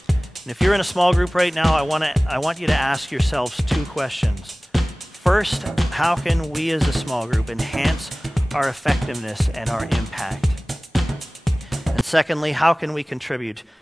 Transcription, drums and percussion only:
0.09 kick, closed hi-hat, shaker
0.23 closed hi-hat, shaker
0.35 open hi-hat, shaker
0.49 closed hi-hat, shaker
0.61 kick, snare, closed hi-hat, shaker
0.75 closed hi-hat, shaker
0.87 open hi-hat, shaker
1.01 closed hi-hat, shaker
1.13 kick, closed hi-hat, shaker
1.27 closed hi-hat, shaker
1.39 open hi-hat, shaker
1.53 closed hi-hat, shaker
1.64 kick, snare, closed hi-hat, shaker
1.79 closed hi-hat, shaker
1.91 open hi-hat, shaker
2.04 closed hi-hat, shaker
2.16 kick, closed hi-hat, shaker
2.30 closed hi-hat, shaker
2.43 open hi-hat, shaker
2.56 closed hi-hat, shaker
2.68 kick, snare, closed hi-hat, shaker
2.82 closed hi-hat, shaker
2.94 open hi-hat, shaker
3.08 closed hi-hat, shaker
3.20 kick, closed hi-hat, shaker
3.34 closed hi-hat, shaker
3.46 open hi-hat, shaker
3.59 kick, closed hi-hat, shaker
3.71 kick, snare, closed hi-hat, shaker
3.85 closed hi-hat, shaker
3.97 open hi-hat, shaker
4.11 closed hi-hat, shaker
4.23 kick, closed hi-hat, shaker
4.37 closed hi-hat, shaker
4.49 open hi-hat, shaker
4.63 closed hi-hat, shaker
4.75 kick, snare, closed hi-hat, shaker
4.89 closed hi-hat, shaker
5.01 open hi-hat, shaker
5.14 closed hi-hat, shaker
5.26 kick, closed hi-hat, cabasa, shaker
5.41 closed hi-hat, shaker
5.52 open hi-hat, high conga, cabasa, shaker
5.65 closed hi-hat, low conga, cabasa, shaker
5.77 kick, snare, closed hi-hat, cabasa, shaker
5.92 closed hi-hat, shaker
6.04 open hi-hat, muted conga, cabasa, shaker
6.17 closed hi-hat, high conga, cabasa, shaker
6.30 kick, closed hi-hat, cabasa, shaker
6.44 closed hi-hat, shaker
6.55 open hi-hat, muted conga, cabasa, shaker
6.69 closed hi-hat, cabasa, shaker
6.81 kick, snare, closed hi-hat, cabasa, shaker
6.95 closed hi-hat, high conga, shaker
7.08 open hi-hat, cabasa, shaker
7.21 closed hi-hat, cabasa, shaker
7.33 kick, closed hi-hat, cabasa, shaker
7.47 closed hi-hat, shaker
7.59 open hi-hat, high conga, cabasa, shaker
7.73 closed hi-hat, low conga, cabasa, shaker
7.85 kick, snare, closed hi-hat, cabasa, shaker
7.99 closed hi-hat, shaker
8.11 open hi-hat, muted conga, cabasa, shaker
8.24 closed hi-hat, muted conga, high conga, cabasa, shaker
8.37 kick, closed hi-hat, cabasa, shaker
8.51 closed hi-hat, muted conga, shaker
8.62 open hi-hat, cabasa, shaker
8.76 closed hi-hat, cabasa, shaker
8.88 kick, snare, closed hi-hat, cabasa, shaker
9.02 closed hi-hat, high conga, shaker
9.14 open hi-hat, cabasa, shaker
9.27 closed hi-hat, cabasa, shaker
9.40 kick, closed hi-hat, cabasa, shaker
9.54 closed hi-hat, shaker
9.66 open hi-hat, high conga, cabasa, shaker
9.80 closed hi-hat, low conga, cabasa, shaker
9.92 kick, snare, closed hi-hat, cabasa, shaker
10.06 closed hi-hat, shaker
10.18 open hi-hat, muted conga, cabasa, shaker
10.31 closed hi-hat, high conga, cabasa, shaker
10.44 kick, closed hi-hat, cabasa, shaker
10.58 closed hi-hat, shaker
10.69 open hi-hat, muted conga, cabasa, shaker
10.83 closed hi-hat, cabasa, shaker
10.95 kick, snare, closed hi-hat, cabasa, shaker
11.09 closed hi-hat, high conga, shaker
11.21 open hi-hat, cabasa, shaker
11.35 closed hi-hat, cabasa, shaker
11.47 kick, closed hi-hat, cabasa, shaker
11.61 closed hi-hat, shaker
11.72 open hi-hat, high conga, cabasa, shaker
11.86 kick, closed hi-hat, low conga, cabasa, shaker

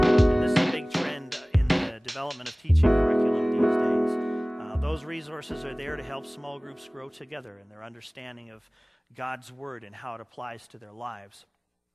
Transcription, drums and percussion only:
0.03 snare
0.18 kick, closed hi-hat
0.56 snare, closed hi-hat
0.94 snare, closed hi-hat
1.32 closed hi-hat
1.54 kick
1.70 snare, closed hi-hat
2.08 closed hi-hat
2.31 closed hi-hat
2.46 closed hi-hat

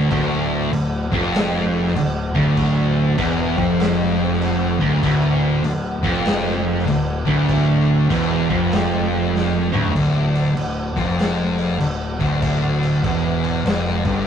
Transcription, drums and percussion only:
0.11 kick, crash
0.73 crash
1.13 kick
1.35 snare, crash
1.87 snare
1.96 crash
2.36 kick
2.57 kick, crash
3.18 kick, crash
3.58 kick
3.80 snare, crash
4.32 snare
4.42 crash
4.81 kick
5.03 kick, crash
5.64 crash
6.04 kick
6.25 snare, crash
6.78 snare
6.88 crash
7.27 kick
7.49 kick, crash
8.10 kick, crash
8.50 kick
8.72 snare, crash
9.35 snare
9.73 mid tom
9.85 floor tom
9.96 kick, crash
10.36 crash
10.57 crash
10.97 kick, crash
11.19 snare, crash
11.59 crash
11.80 crash
12.20 kick, crash
12.42 kick, crash
12.83 crash
13.04 kick, crash
13.44 crash
13.66 snare, crash
13.87 snare
14.05 kick, crash

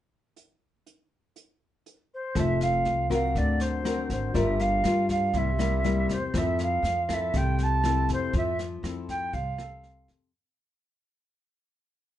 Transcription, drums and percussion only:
0.36 closed hi-hat
0.86 closed hi-hat
1.36 closed hi-hat
1.86 closed hi-hat
2.35 kick, cross-stick, snare
2.61 snare
2.85 snare
3.10 kick, cross-stick, snare
3.35 kick, snare
3.60 snare
3.85 cross-stick, snare
4.09 kick, snare
4.34 kick, snare
4.59 snare
4.84 cross-stick, snare
5.09 kick, snare
5.33 kick, snare
5.59 cross-stick, snare
5.84 snare
6.09 kick, snare
6.34 kick, cross-stick, snare
6.59 snare
6.84 snare
7.09 kick, cross-stick, snare
7.34 kick, snare
7.59 snare
7.84 cross-stick, snare
8.09 kick, snare
8.33 kick, snare
8.59 snare
8.84 cross-stick, snare
9.09 kick, snare
9.33 kick, snare
9.58 cross-stick, snare
9.83 snare
10.08 kick, snare

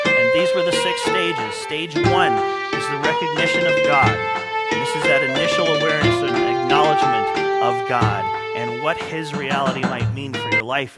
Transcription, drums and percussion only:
0.05 riq
0.38 riq
0.71 riq
1.05 riq
1.38 riq
2.03 riq, darbuka dum
2.37 riq, darbuka tek
3.03 riq, darbuka tek
3.36 riq, darbuka tek
3.70 riq
4.02 riq, darbuka dum
4.35 riq, darbuka tek
5.02 riq, darbuka tek
5.35 riq, darbuka tek
5.68 riq
6.01 riq, darbuka dum
6.34 riq, darbuka tek
7.01 riq, darbuka tek
7.34 riq, darbuka tek
7.68 riq
8.01 riq, darbuka dum
8.34 darbuka tek
8.67 riq, darbuka ka
9.00 riq, darbuka tek
9.33 riq, darbuka tek
9.42 darbuka ka
9.50 riq, darbuka tek
9.58 darbuka ka
9.66 riq, darbuka tek
9.75 darbuka ka
9.83 riq, darbuka tek
9.92 darbuka ka
10.00 riq, darbuka dum
10.33 riq, darbuka tek

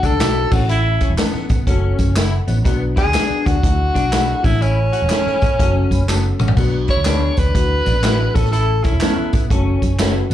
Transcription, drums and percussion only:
0.03 kick, closed hi-hat, tambourine
0.20 snare, clap, closed hi-hat, tambourine
0.51 kick, tambourine, crash
0.69 closed hi-hat, tambourine
1.01 kick, closed hi-hat, tambourine
1.17 snare, clap, closed hi-hat, tambourine
1.34 snare
1.49 kick, closed hi-hat, tambourine
1.67 kick, closed hi-hat
1.99 kick, closed hi-hat, tambourine
2.16 snare, clap, closed hi-hat, tambourine
2.48 closed hi-hat, tambourine
2.65 kick, closed hi-hat, tambourine
2.97 kick, closed hi-hat, tambourine
3.14 snare, clap, closed hi-hat, tambourine
3.46 kick, closed hi-hat, tambourine
3.63 kick, closed hi-hat
3.95 kick, closed hi-hat, tambourine
4.12 snare, clap, closed hi-hat, tambourine
4.44 kick, open hi-hat, tambourine
4.62 closed hi-hat, tambourine
4.93 closed hi-hat, tambourine
5.09 snare, clap, closed hi-hat, tambourine
5.27 snare
5.42 kick, closed hi-hat, tambourine
5.59 kick, closed hi-hat
5.91 kick, closed hi-hat, tambourine
6.08 snare, clap, tambourine
6.39 mid tom, tambourine
6.48 floor tom
6.57 kick, crash, tambourine
6.88 kick, closed hi-hat
7.05 snare, clap, closed hi-hat, tambourine
7.37 kick, closed hi-hat, tambourine
7.55 kick, closed hi-hat, tambourine
7.86 kick, closed hi-hat, tambourine
8.03 snare, clap, closed hi-hat, tambourine
8.35 kick, closed hi-hat, tambourine
8.45 snare
8.53 closed hi-hat, tambourine
8.84 kick, closed hi-hat, tambourine
9.00 snare, clap, closed hi-hat, tambourine
9.33 kick, closed hi-hat, tambourine
9.50 kick, closed hi-hat
9.82 kick, closed hi-hat, tambourine
9.99 snare, clap, closed hi-hat, tambourine
10.31 closed hi-hat

